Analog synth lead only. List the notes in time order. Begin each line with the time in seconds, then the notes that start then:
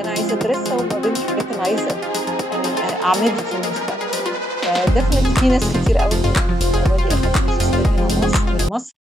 Already playing: G#3
0.90 C4
2.39 C4
3.14 A#3
3.88 G3
4.87 C4
6.36 F4
7.10 C4
7.85 G#3